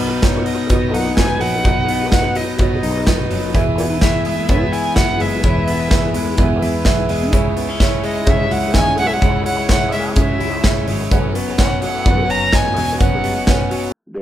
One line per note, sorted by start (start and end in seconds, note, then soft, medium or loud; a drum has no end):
0.00 0.66 B1 medium
0.00 1.65 B2 medium
0.00 0.46 F#3 medium
0.00 0.11 B3 medium
0.00 0.70 B3 medium
0.00 0.12 D#4 medium
0.00 0.22 D#4 medium
0.00 0.11 F#4 medium
0.00 0.23 F#4 medium
0.00 0.23 B4 medium
0.00 1.18 D#5 medium
0.10 0.46 B3 soft
0.10 0.47 D#4 soft
0.10 0.47 F#4 soft
0.10 0.46 B4 medium
0.22 0.93 D#4 medium
0.22 0.57 F#4 medium
0.22 0.57 B4 medium
0.22 0.47 C#5 medium
0.22 0.57 F#5 medium
0.22 kick loud
0.22 snare loud
0.22 closed hi-hat medium
0.46 0.69 B2 medium
0.46 1.40 F#3 medium
0.46 0.70 F#3 medium
0.46 0.70 B3 medium
0.46 0.71 D#4 medium
0.46 0.71 F#4 medium
0.46 0.72 B4 medium
0.46 0.95 D#5 medium
0.46 open hi-hat medium
0.69 0.90 B2 loud
0.69 1.16 B2 medium
0.69 1.17 F#3 medium
0.69 1.18 B3 medium
0.69 1.18 D#4 medium
0.69 1.04 F#4 medium
0.69 1.18 F#4 medium
0.69 1.04 B4 medium
0.69 1.20 B4 medium
0.69 1.04 F#5 medium
0.69 kick loud
0.69 closed hi-hat medium
0.93 1.14 B1 medium
0.93 1.65 D#4 medium
0.93 1.16 F#5 medium
0.93 open hi-hat medium
1.17 1.38 C#2 medium
1.17 1.41 B2 medium
1.17 1.42 F#3 medium
1.17 1.89 B3 medium
1.17 1.40 B3 medium
1.17 1.41 D#4 medium
1.17 1.52 F#4 medium
1.17 1.42 F#4 medium
1.17 1.52 B4 medium
1.17 1.43 B4 medium
1.17 1.52 D#5 medium
1.17 1.42 G#5 loud
1.17 kick medium
1.17 snare loud
1.17 closed hi-hat medium
1.41 1.61 A#1 medium
1.41 2.35 F#3 medium
1.41 1.63 B3 medium
1.41 1.65 D#4 medium
1.41 1.66 F#4 medium
1.41 1.66 B4 medium
1.41 2.11 F#5 loud
1.41 open hi-hat medium
1.65 2.56 B1 loud
1.65 3.54 B2 medium
1.65 2.00 B3 medium
1.65 2.01 D#4 medium
1.65 2.12 D#4 medium
1.65 1.99 F#4 medium
1.65 2.01 F#4 medium
1.65 1.99 B4 medium
1.65 1.99 D#5 medium
1.65 kick loud
1.65 closed hi-hat medium
1.88 2.59 B3 medium
1.88 open hi-hat medium
2.00 2.36 B3 soft
2.00 2.35 D#4 soft
2.00 2.36 F#4 medium
2.00 2.36 B4 medium
2.12 2.82 D#4 medium
2.12 2.46 F#4 medium
2.12 2.46 B4 medium
2.12 2.38 F#5 loud
2.12 2.46 F#5 medium
2.12 kick loud
2.12 snare loud
2.12 closed hi-hat medium
2.35 2.59 B2 medium
2.35 3.29 F#3 medium
2.35 2.59 F#3 medium
2.35 2.59 B3 medium
2.35 2.59 D#4 medium
2.35 2.60 F#4 medium
2.35 2.61 B4 medium
2.35 2.60 D#5 medium
2.35 open hi-hat medium
2.59 2.80 B2 loud
2.59 3.05 B2 medium
2.59 3.06 F#3 medium
2.59 3.06 B3 medium
2.59 3.07 B3 medium
2.59 3.06 D#4 medium
2.59 2.94 F#4 medium
2.59 3.07 F#4 medium
2.59 2.94 B4 medium
2.59 3.08 B4 medium
2.59 2.94 C#5 medium
2.59 3.27 D#5 medium
2.59 kick loud
2.59 closed hi-hat medium
2.83 3.03 B1 medium
2.83 3.54 D#4 medium
2.83 open hi-hat medium
3.06 3.27 B1 medium
3.06 3.30 B2 medium
3.06 3.31 F#3 medium
3.06 3.78 B3 medium
3.06 3.28 B3 medium
3.06 3.30 D#4 medium
3.06 3.41 F#4 medium
3.06 3.31 F#4 medium
3.06 3.41 B4 medium
3.06 3.32 B4 medium
3.06 3.41 D#5 medium
3.06 kick loud
3.06 snare loud
3.06 closed hi-hat medium
3.30 3.51 F#1 medium
3.30 3.59 F#3 medium
3.30 3.53 B3 medium
3.30 3.55 D#4 medium
3.30 3.55 F#4 medium
3.30 3.56 B4 medium
3.30 open hi-hat medium
3.54 4.49 E1 medium
3.54 5.44 E3 medium
3.54 3.90 B3 medium
3.54 4.01 E4 medium
3.54 3.90 E4 medium
3.54 3.88 G#4 medium
3.54 3.90 G#4 medium
3.54 3.88 B4 medium
3.54 3.89 B4 medium
3.54 3.89 E5 medium
3.54 kick loud
3.54 closed hi-hat medium
3.78 4.48 B3 medium
3.78 open hi-hat medium
3.90 4.25 E4 soft
3.90 4.25 G#4 soft
3.90 4.25 B4 medium
4.01 4.72 E4 medium
4.01 4.36 G#4 medium
4.01 4.36 B4 medium
4.01 4.24 E5 medium
4.01 4.36 E5 medium
4.01 kick loud
4.01 snare loud
4.01 closed hi-hat medium
4.25 4.48 E3 medium
4.25 5.20 G#3 medium
4.25 4.49 B3 medium
4.25 4.49 E4 medium
4.25 4.50 G#4 medium
4.25 4.50 B4 medium
4.25 4.74 E5 medium
4.25 open hi-hat medium
4.49 4.73 E2 loud
4.49 4.96 E3 medium
4.49 4.95 B3 medium
4.49 4.96 B3 medium
4.49 4.98 E4 medium
4.49 4.83 G#4 medium
4.49 4.98 G#4 medium
4.49 4.83 B4 medium
4.49 4.98 B4 medium
4.49 4.83 C#5 medium
4.49 kick loud
4.49 closed hi-hat medium
4.72 4.93 E1 medium
4.72 5.44 E4 medium
4.72 4.96 G#5 loud
4.72 open hi-hat medium
4.96 5.17 F#1 medium
4.96 5.20 E3 medium
4.96 5.66 B3 medium
4.96 5.20 B3 medium
4.96 5.21 E4 medium
4.96 5.30 G#4 medium
4.96 5.21 G#4 medium
4.96 5.30 B4 medium
4.96 5.21 B4 medium
4.96 5.31 E5 medium
4.96 5.22 F#5 loud
4.96 kick loud
4.96 snare loud
4.96 closed hi-hat medium
5.20 5.40 F#1 medium
5.20 6.15 G#3 medium
5.20 5.44 B3 medium
5.20 5.45 E4 medium
5.20 5.45 G#4 medium
5.20 5.46 B4 medium
5.20 6.39 E5 medium
5.20 open hi-hat medium
5.43 6.11 E1 loud
5.43 7.33 E3 medium
5.43 5.80 B3 medium
5.43 5.91 E4 medium
5.43 5.81 E4 medium
5.43 5.77 G#4 medium
5.43 5.81 G#4 medium
5.43 5.78 B4 medium
5.43 5.78 C#5 medium
5.43 kick loud
5.43 closed hi-hat medium
5.48 5.79 B4 medium
5.67 6.38 B3 medium
5.67 open hi-hat medium
5.80 6.15 E4 medium
5.80 6.15 G#4 medium
5.80 6.15 B4 medium
5.91 6.62 E4 medium
5.91 6.25 G#4 medium
5.91 6.25 B4 medium
5.91 6.25 E5 medium
5.91 kick loud
5.91 snare loud
5.91 closed hi-hat medium
6.14 6.35 E2 medium
6.14 6.36 E3 medium
6.14 7.09 G#3 medium
6.14 6.37 B3 medium
6.14 6.38 E4 medium
6.14 6.38 G#4 loud
6.14 6.39 B4 loud
6.14 open hi-hat medium
6.37 6.59 E2 loud
6.37 6.84 E3 medium
6.37 6.84 B3 medium
6.37 6.85 B3 medium
6.37 6.86 E4 medium
6.37 6.72 G#4 medium
6.37 6.86 G#4 medium
6.37 6.72 B4 medium
6.37 6.86 B4 medium
6.37 6.72 E5 medium
6.37 kick loud
6.37 closed hi-hat medium
6.62 6.82 E2 medium
6.62 7.34 E4 medium
6.62 open hi-hat medium
6.85 7.06 B1 medium
6.85 7.09 E3 medium
6.85 7.08 B3 medium
6.85 7.38 B3 medium
6.85 7.09 E4 medium
6.85 7.20 G#4 medium
6.85 7.10 G#4 medium
6.85 7.20 B4 medium
6.85 7.10 B4 medium
6.85 7.20 E5 loud
6.85 kick loud
6.85 snare loud
6.85 closed hi-hat medium
7.09 7.29 E1 medium
7.09 8.03 G#3 medium
7.09 7.31 B3 medium
7.09 7.31 E4 medium
7.09 7.33 G#4 medium
7.09 7.34 B4 medium
7.09 open hi-hat medium
7.32 8.24 C#2 medium
7.32 9.20 C#3 medium
7.32 7.68 G#3 medium
7.32 7.68 E4 medium
7.32 7.79 E4 medium
7.32 7.66 G#4 medium
7.32 7.68 G#4 medium
7.32 7.66 C#5 medium
7.32 7.66 E5 medium
7.32 kick loud
7.32 closed hi-hat medium
7.57 7.69 B3 medium
7.57 open hi-hat medium
7.67 8.26 C#4 soft
7.67 8.04 E4 soft
7.67 8.04 G#4 soft
7.67 8.03 C#5 medium
7.80 8.49 E4 medium
7.80 8.14 G#4 medium
7.80 8.14 C#5 medium
7.80 8.06 C#5 medium
7.80 8.14 E5 medium
7.80 kick loud
7.80 snare loud
7.80 closed hi-hat medium
8.04 8.25 C#3 medium
8.04 8.97 G#3 medium
8.04 8.26 G#3 medium
8.04 8.27 E4 medium
8.04 8.27 G#4 medium
8.04 8.27 C#5 medium
8.04 8.31 D#5 medium
8.04 open hi-hat medium
8.26 8.73 C#3 medium
8.26 8.47 C#3 loud
8.26 8.74 G#3 medium
8.26 8.74 C#4 medium
8.26 8.75 E4 medium
8.26 8.61 G#4 medium
8.26 8.75 G#4 medium
8.26 8.61 C#5 medium
8.26 8.76 C#5 medium
8.26 8.61 E5 medium
8.26 8.53 E5 loud
8.26 kick loud
8.26 closed hi-hat medium
8.51 8.71 C#2 medium
8.51 9.20 E4 medium
8.51 8.75 F#5 medium
8.51 open hi-hat medium
8.74 8.98 D#2 medium
8.74 8.98 C#3 medium
8.74 8.97 G#3 medium
8.74 9.45 C#4 medium
8.74 8.98 E4 medium
8.74 9.09 G#4 medium
8.74 8.99 G#4 medium
8.74 9.09 C#5 medium
8.74 8.99 C#5 medium
8.74 9.09 D#5 medium
8.74 8.97 G#5 loud
8.74 kick loud
8.74 snare loud
8.74 closed hi-hat medium
8.98 9.19 B1 medium
8.98 9.92 G#3 medium
8.98 9.21 G#3 medium
8.98 9.22 E4 medium
8.98 9.23 G#4 medium
8.98 9.23 C#5 medium
8.98 9.08 F#5 loud
8.98 open hi-hat medium
9.06 9.15 E5 medium
9.13 9.46 F#5 loud
9.21 10.13 C#2 loud
9.21 11.11 C#3 medium
9.21 9.58 G#3 medium
9.21 9.68 E4 medium
9.21 9.58 E4 medium
9.21 9.56 G#4 medium
9.21 9.58 G#4 medium
9.21 9.56 C#5 medium
9.21 9.56 E5 medium
9.21 kick loud
9.21 closed hi-hat medium
9.25 9.56 C#5 medium
9.46 10.16 C#4 medium
9.46 9.68 F#5 medium
9.46 open hi-hat medium
9.57 9.94 E4 soft
9.57 9.94 G#4 medium
9.57 9.93 C#5 medium
9.69 10.40 E4 medium
9.69 10.03 G#4 medium
9.69 10.03 C#5 medium
9.69 9.91 F#5 loud
9.69 10.03 F#5 medium
9.69 kick loud
9.69 snare loud
9.69 closed hi-hat medium
9.92 10.16 C#3 medium
9.92 10.86 G#3 medium
9.92 10.17 G#3 medium
9.92 10.17 E4 medium
9.92 10.17 G#4 medium
9.92 10.18 C#5 medium
9.92 10.03 E5 medium
9.92 open hi-hat medium
10.16 10.37 C#3 loud
10.16 10.63 C#3 medium
10.16 10.63 G#3 medium
10.16 10.63 C#4 medium
10.16 10.64 E4 medium
10.16 10.51 G#4 medium
10.16 10.64 G#4 medium
10.16 10.51 C#5 medium
10.16 10.66 C#5 medium
10.16 10.84 E5 medium
10.16 10.51 E5 medium
10.16 kick loud
10.16 closed hi-hat medium
10.40 10.60 C#2 medium
10.40 11.12 E4 medium
10.40 open hi-hat medium
10.64 10.84 C#2 medium
10.64 10.88 C#3 medium
10.64 10.87 G#3 medium
10.64 11.12 C#4 medium
10.64 10.88 E4 medium
10.64 10.98 G#4 medium
10.64 10.89 G#4 medium
10.64 10.98 C#5 medium
10.64 10.89 C#5 medium
10.64 10.98 E5 medium
10.64 kick loud
10.64 snare loud
10.64 closed hi-hat medium
10.86 11.07 G#1 medium
10.86 11.16 G#3 medium
10.86 11.11 G#3 medium
10.86 11.12 E4 medium
10.86 11.13 G#4 medium
10.86 open hi-hat medium
10.91 11.13 C#5 medium
11.11 12.07 F#1 loud
11.11 12.99 F#2 medium
11.11 11.47 F#3 medium
11.11 11.48 B3 medium
11.11 11.57 C#4 medium
11.11 11.48 F#4 medium
11.11 11.45 B4 medium
11.11 11.45 C#5 medium
11.11 11.46 C#5 medium
11.11 11.45 F#5 loud
11.11 kick loud
11.11 closed hi-hat medium
11.35 12.05 B3 medium
11.35 open hi-hat medium
11.48 11.82 B3 soft
11.48 11.83 F#4 soft
11.48 11.83 C#5 medium
11.58 12.29 C#4 medium
11.58 11.93 B4 medium
11.58 11.93 C#5 medium
11.58 11.81 F#5 medium
11.58 11.93 F#5 medium
11.58 kick loud
11.58 snare loud
11.58 closed hi-hat medium
11.82 12.77 F#3 medium
11.82 12.05 F#3 medium
11.82 12.06 B3 medium
11.82 12.06 F#4 medium
11.82 12.07 C#5 medium
11.82 12.31 F#5 loud
11.82 open hi-hat medium
12.06 12.26 F#2 loud
12.06 12.52 F#3 medium
12.06 12.53 B3 medium
12.06 12.54 F#4 medium
12.06 12.40 B4 medium
12.06 12.40 C#5 medium
12.06 12.54 C#5 medium
12.06 12.40 F#5 medium
12.06 kick loud
12.06 closed hi-hat medium
12.29 12.53 F#1 medium
12.29 13.00 C#4 medium
12.29 12.56 A#5 loud
12.29 open hi-hat medium
12.52 12.73 G#1 medium
12.52 12.75 F#3 medium
12.52 12.76 B3 medium
12.52 13.23 B3 medium
12.52 12.77 F#4 medium
12.52 12.87 B4 medium
12.52 12.87 C#5 medium
12.52 12.78 C#5 medium
12.52 12.87 D#5 medium
12.52 13.00 G#5 loud
12.52 kick loud
12.52 snare loud
12.52 closed hi-hat medium
12.76 12.97 E1 medium
12.76 12.98 F#3 medium
12.76 13.71 F#3 medium
12.76 12.99 B3 medium
12.76 13.00 F#4 medium
12.76 13.01 C#5 medium
12.76 open hi-hat medium
12.99 13.91 F#1 loud
12.99 13.92 F#2 medium
12.99 13.35 F#3 medium
12.99 13.36 B3 medium
12.99 13.47 C#4 medium
12.99 13.35 F#4 medium
12.99 13.34 B4 medium
12.99 13.34 C#5 medium
12.99 13.33 C#5 medium
12.99 13.91 F#5 medium
12.99 13.34 F#5 medium
12.99 kick loud
12.99 closed hi-hat medium
13.24 13.92 B3 medium
13.24 open hi-hat medium
13.34 13.70 B3 soft
13.34 13.71 F#4 medium
13.34 13.71 C#5 medium
13.47 13.92 C#4 medium
13.47 13.81 B4 medium
13.47 13.81 C#5 medium
13.47 13.81 G#5 medium
13.47 kick loud
13.47 snare loud
13.47 closed hi-hat medium
13.70 13.92 F#3 medium
13.70 13.92 B3 loud
13.70 13.92 F#4 loud
13.70 13.92 C#5 loud
13.70 open hi-hat medium